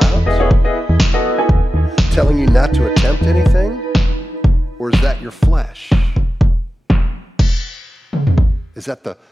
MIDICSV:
0, 0, Header, 1, 5, 480
1, 0, Start_track
1, 0, Key_signature, 4, "major"
1, 0, Tempo, 491803
1, 1456, Time_signature, 4, 2, 24, 8
1, 9049, End_track
2, 0, Start_track
2, 0, Title_t, "Ambient pad"
2, 0, Program_c, 0, 92
2, 0, Note_on_c, 0, 64, 88
2, 0, Note_on_c, 0, 75, 73
2, 0, Note_on_c, 0, 83, 78
2, 214, Note_off_c, 0, 83, 0
2, 1216, Note_off_c, 0, 64, 0
2, 1216, Note_on_c, 0, 63, 96
2, 1657, Note_on_c, 0, 81, 81
2, 1917, Note_on_c, 0, 71, 87
2, 1991, Note_off_c, 0, 75, 0
2, 3136, Note_off_c, 0, 63, 0
2, 3137, Note_off_c, 0, 81, 0
2, 3246, Note_off_c, 0, 71, 0
2, 9049, End_track
3, 0, Start_track
3, 0, Title_t, "Grand piano"
3, 0, Program_c, 1, 0
3, 256, Note_on_c, 1, 59, 75
3, 256, Note_on_c, 1, 64, 67
3, 256, Note_on_c, 1, 68, 71
3, 256, Note_on_c, 1, 75, 86
3, 371, Note_off_c, 1, 59, 0
3, 371, Note_off_c, 1, 64, 0
3, 371, Note_off_c, 1, 68, 0
3, 371, Note_off_c, 1, 75, 0
3, 390, Note_on_c, 1, 59, 88
3, 390, Note_on_c, 1, 68, 82
3, 390, Note_on_c, 1, 73, 102
3, 391, Note_on_c, 1, 64, 83
3, 490, Note_off_c, 1, 59, 0
3, 490, Note_off_c, 1, 64, 0
3, 490, Note_off_c, 1, 68, 0
3, 490, Note_off_c, 1, 73, 0
3, 630, Note_on_c, 1, 59, 83
3, 630, Note_on_c, 1, 64, 74
3, 630, Note_on_c, 1, 75, 91
3, 631, Note_on_c, 1, 68, 72
3, 730, Note_off_c, 1, 59, 0
3, 730, Note_off_c, 1, 64, 0
3, 730, Note_off_c, 1, 68, 0
3, 730, Note_off_c, 1, 75, 0
3, 1110, Note_on_c, 1, 59, 98
3, 1110, Note_on_c, 1, 69, 85
3, 1110, Note_on_c, 1, 75, 102
3, 1111, Note_on_c, 1, 66, 87
3, 1318, Note_off_c, 1, 59, 0
3, 1318, Note_off_c, 1, 66, 0
3, 1318, Note_off_c, 1, 69, 0
3, 1318, Note_off_c, 1, 75, 0
3, 1350, Note_on_c, 1, 80, 94
3, 1351, Note_on_c, 1, 59, 86
3, 1351, Note_on_c, 1, 66, 76
3, 1351, Note_on_c, 1, 69, 78
3, 1526, Note_off_c, 1, 59, 0
3, 1526, Note_off_c, 1, 66, 0
3, 1526, Note_off_c, 1, 69, 0
3, 1526, Note_off_c, 1, 80, 0
3, 9049, End_track
4, 0, Start_track
4, 0, Title_t, "FM bass"
4, 0, Program_c, 2, 39
4, 16, Note_on_c, 2, 28, 93
4, 126, Note_off_c, 2, 28, 0
4, 151, Note_on_c, 2, 40, 84
4, 237, Note_off_c, 2, 40, 0
4, 256, Note_on_c, 2, 28, 92
4, 592, Note_off_c, 2, 28, 0
4, 873, Note_on_c, 2, 40, 94
4, 958, Note_off_c, 2, 40, 0
4, 1456, Note_on_c, 2, 39, 102
4, 1566, Note_off_c, 2, 39, 0
4, 1698, Note_on_c, 2, 39, 87
4, 1807, Note_off_c, 2, 39, 0
4, 1936, Note_on_c, 2, 27, 92
4, 2046, Note_off_c, 2, 27, 0
4, 2072, Note_on_c, 2, 39, 87
4, 2157, Note_off_c, 2, 39, 0
4, 2177, Note_on_c, 2, 27, 90
4, 2512, Note_off_c, 2, 27, 0
4, 2656, Note_on_c, 2, 37, 83
4, 2766, Note_off_c, 2, 37, 0
4, 3136, Note_on_c, 2, 40, 89
4, 3338, Note_off_c, 2, 40, 0
4, 9049, End_track
5, 0, Start_track
5, 0, Title_t, "Drums"
5, 13, Note_on_c, 9, 38, 123
5, 16, Note_on_c, 9, 36, 114
5, 111, Note_off_c, 9, 38, 0
5, 114, Note_off_c, 9, 36, 0
5, 496, Note_on_c, 9, 36, 116
5, 594, Note_off_c, 9, 36, 0
5, 973, Note_on_c, 9, 38, 126
5, 976, Note_on_c, 9, 36, 122
5, 1071, Note_off_c, 9, 38, 0
5, 1074, Note_off_c, 9, 36, 0
5, 1456, Note_on_c, 9, 36, 118
5, 1554, Note_off_c, 9, 36, 0
5, 1933, Note_on_c, 9, 38, 123
5, 1936, Note_on_c, 9, 36, 122
5, 2031, Note_off_c, 9, 38, 0
5, 2034, Note_off_c, 9, 36, 0
5, 2177, Note_on_c, 9, 36, 64
5, 2274, Note_off_c, 9, 36, 0
5, 2417, Note_on_c, 9, 36, 120
5, 2514, Note_off_c, 9, 36, 0
5, 2893, Note_on_c, 9, 38, 127
5, 2897, Note_on_c, 9, 36, 127
5, 2991, Note_off_c, 9, 38, 0
5, 2994, Note_off_c, 9, 36, 0
5, 3377, Note_on_c, 9, 36, 120
5, 3474, Note_off_c, 9, 36, 0
5, 3854, Note_on_c, 9, 38, 113
5, 3857, Note_on_c, 9, 36, 117
5, 3951, Note_off_c, 9, 38, 0
5, 3954, Note_off_c, 9, 36, 0
5, 4336, Note_on_c, 9, 36, 120
5, 4434, Note_off_c, 9, 36, 0
5, 4814, Note_on_c, 9, 38, 118
5, 4816, Note_on_c, 9, 36, 119
5, 4911, Note_off_c, 9, 38, 0
5, 4914, Note_off_c, 9, 36, 0
5, 5296, Note_on_c, 9, 36, 117
5, 5394, Note_off_c, 9, 36, 0
5, 5773, Note_on_c, 9, 38, 109
5, 5776, Note_on_c, 9, 36, 109
5, 5871, Note_off_c, 9, 38, 0
5, 5873, Note_off_c, 9, 36, 0
5, 6016, Note_on_c, 9, 36, 61
5, 6113, Note_off_c, 9, 36, 0
5, 6256, Note_on_c, 9, 36, 113
5, 6353, Note_off_c, 9, 36, 0
5, 6733, Note_on_c, 9, 38, 112
5, 6735, Note_on_c, 9, 36, 121
5, 6830, Note_off_c, 9, 38, 0
5, 6833, Note_off_c, 9, 36, 0
5, 7215, Note_on_c, 9, 36, 107
5, 7215, Note_on_c, 9, 49, 80
5, 7313, Note_off_c, 9, 36, 0
5, 7313, Note_off_c, 9, 49, 0
5, 7935, Note_on_c, 9, 47, 60
5, 8033, Note_off_c, 9, 47, 0
5, 8070, Note_on_c, 9, 43, 76
5, 8168, Note_off_c, 9, 43, 0
5, 8176, Note_on_c, 9, 36, 84
5, 8273, Note_off_c, 9, 36, 0
5, 9049, End_track
0, 0, End_of_file